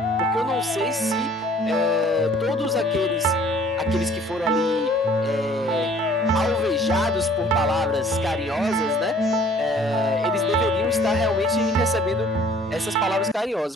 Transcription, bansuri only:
0.03 F#5
0.19 G5
0.34 A5
0.49 F#5
0.66 E5
0.80 D5
0.97 C#5
1.43 E5
1.74 D5
2.04 D5
2.15 C#5
2.65 C#5
2.76 D5
3.26 C#5
4.47 B4
4.79 C#5
5.70 E5
6.01 D5
6.32 C#5
6.92 D5
7.52 D5
7.63 C#5
8.88 D5
9.03 E5
9.94 E5
10.25 D5
10.55 C#5
11.17 C#5
11.28 D5
11.77 C#5
13.11 D5
13.25 D5

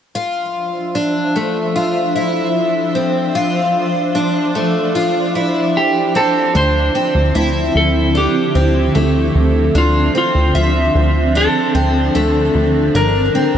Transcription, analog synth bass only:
6.55 D2
7.15 D2
7.35 D2
7.75 D2
8.55 D2
8.96 D2
9.35 D2
9.75 D2
10.35 D2
10.55 D2
10.95 D2
11.75 D2
12.15 D2
12.55 D2
12.95 G1

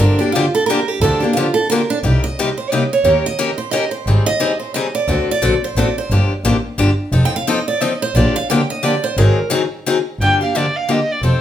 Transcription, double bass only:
1.01 D2
2.03 C2
3.04 D#2
4.07 G#1
5.08 D2
5.43 A#1
5.76 A1
6.10 G1
6.45 A1
6.79 G1
7.12 F1
8.15 A#1
9.18 G#1
10.19 G1
11.22 F1

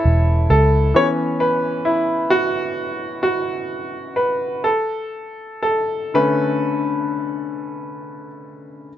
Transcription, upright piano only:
Already playing: E4 A4 B4 C#5
0.50 A4
0.94 E3 B3 C#4 C#5
1.40 B4
1.85 E4
2.30 F#4
3.23 F#4
4.16 B4
4.64 A4
5.62 A4
6.14 D3 A3 C#4 B4

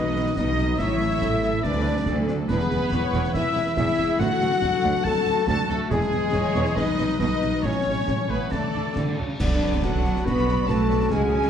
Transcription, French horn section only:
Already playing: D#4
0.38 D#4
0.80 E4
1.65 D4
2.49 B3
3.36 E4
3.77 E4
4.20 F#4
5.05 A4
5.48 A4
5.70 A3
5.90 G#3
6.78 D#4
7.20 D#4
7.65 C#4
8.30 B3
8.52 A3
9.41 D4
9.84 F#4
10.27 B4
10.70 A4
11.12 G#4

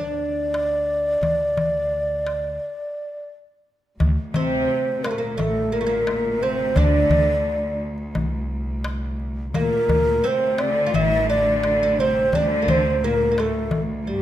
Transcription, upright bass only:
Already playing: D2
1.21 D2
4.00 D2
4.35 D2
5.37 A1
6.76 D2
7.09 D2
8.15 C2
9.54 D2
9.88 D2
10.94 A1
12.32 D2
12.66 D2
13.71 C2

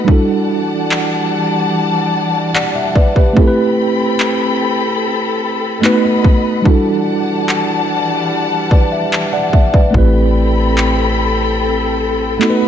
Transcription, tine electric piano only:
Already playing: A3 D#4
0.05 G3 D4 E4
0.10 F#4 A4
2.55 D5 F#5
2.76 E5
2.96 B4 D5
3.17 G4 B4
3.33 A3 C4 E4
3.39 G4 A4
3.47 B4
5.82 A3 B3 D#4 F#4 B4
6.62 G3 D4 E4
6.68 F#4 A4
8.72 B4 D5
8.92 E5
9.33 D5 F#5
9.53 E5
9.74 B4 D5
9.91 A3 C4 E4
9.96 G4 B4
12.39 A3 B3 D#4 F#4 A4
12.50 B4

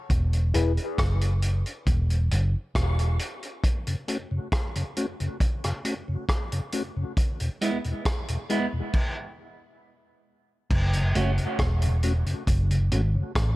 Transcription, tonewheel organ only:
3.87 F#2 C#3
4.08 A3 C#4 F#4
4.31 F#2 C#3
4.76 F#2 C#3
4.97 A3 C#4 F#4
5.20 F#2 C#3
5.64 F#2 C#3
5.85 A3 C#4 F#4
6.08 F#2 C#3
6.53 F#2 C#3
6.73 A3 C#4 F#4
6.97 F#2 C#3
7.41 E2 B2
7.61 G#3 B3 E4
7.85 E2 B2
8.29 E2 B2
8.50 G#3 B3 E4
8.73 E2 B2
10.94 F#2 C#3
11.15 A3 C#4 F#4
11.39 F#2 C#3
11.83 F#2 C#3
12.03 A3 C#4 F#4
12.26 F#2 C#3
12.71 F#2 C#3
12.92 A3 C#4 F#4
13.15 F#2 C#3

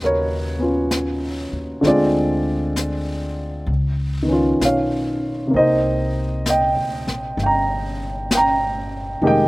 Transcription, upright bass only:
0.00 D#2
1.52 D#2
1.83 D2
3.66 C#2
4.60 B1
5.54 C2
6.77 D2
7.07 A#1
7.37 G1
9.22 F1

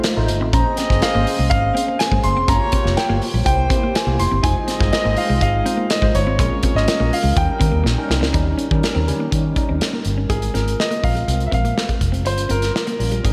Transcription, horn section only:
Already playing: C4 A4 F5
0.53 C4 G#4 D#5
2.48 A#3 G4 C#5
3.45 G3 E4 C5
4.43 C4 G#4 D#5
6.37 A#3 G#4 C#5
7.36 G3 D#4 A#4

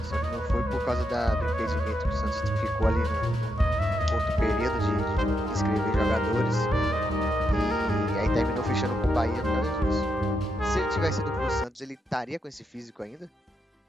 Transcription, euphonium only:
4.40 D#4
4.78 D#4
5.18 D#4
5.57 D#4
5.95 D#4
6.34 D#4
6.71 D#4
7.11 D#4
7.50 D#4
7.89 D#4
8.26 D#4
8.66 D#4
9.03 D#4
9.43 D#4
9.81 D#4
10.19 D#4

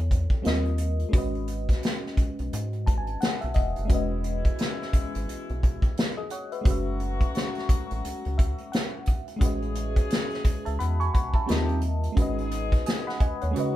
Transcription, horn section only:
3.90 E3 G#3 B3 E4
6.65 F#3 A3 C#4 F#4
9.41 G#3 C#4 E4 G#4
11.48 G3 C#4 D#4 G4
12.17 G#3 B3 D#4 G#4
13.55 F#3 B3 D#4 F#4

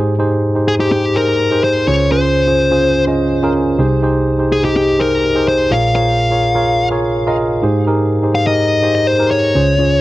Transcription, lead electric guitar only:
0.68 G#4
0.80 G4
0.92 G4
1.16 A#4
1.64 C5
1.88 C#5
2.12 C5
4.52 G#4
4.65 G4
4.76 G4
5.00 A#4
5.48 C5
5.72 F5
5.96 F5
8.35 F5
8.47 D#5
8.95 D#5
9.07 C5
9.31 C#5

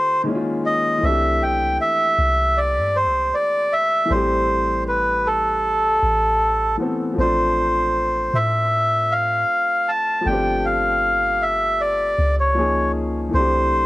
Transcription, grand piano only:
Already playing: D3 G3 A3 C4 F4
0.24 D#3 G#3 A#3 C#4
0.28 E4
0.35 F4
0.98 E3 A3
1.03 C4 D4
1.08 G4
4.05 E3 A3
4.10 G3 C4
4.15 G4
6.77 E3 A3 B3 C4
6.82 A4
7.13 F3 A3
7.18 C4 D4
7.23 F4
10.21 F3 A3
10.26 B3 D4
10.31 C4 G4
12.54 F3 A#3 C#4 D#4
12.59 G#4
13.29 E3 A3
13.34 C4 D4
13.39 G4

